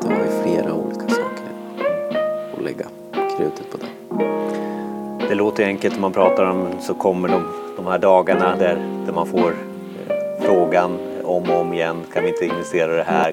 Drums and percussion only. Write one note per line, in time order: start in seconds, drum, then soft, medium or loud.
0.06 brush sweep soft
1.08 brush sweep soft
1.08 snare soft
1.08 hi-hat pedal soft
1.77 snare soft
2.10 brush sweep soft
2.10 snare soft
3.13 brush sweep soft
3.13 snare soft
3.13 hi-hat pedal soft
3.82 snare soft
4.16 brush sweep soft
5.19 brush sweep soft
5.19 snare soft
5.19 hi-hat pedal medium
5.89 snare soft
6.24 brush sweep soft
7.28 brush sweep soft
7.28 snare soft
7.28 hi-hat pedal soft
8.33 brush sweep soft
9.37 brush sweep soft
9.37 snare soft
9.37 hi-hat pedal soft
10.40 brush sweep soft
10.40 snare soft
11.44 brush sweep soft
11.44 snare soft
11.44 hi-hat pedal soft
12.47 brush sweep soft
12.47 snare soft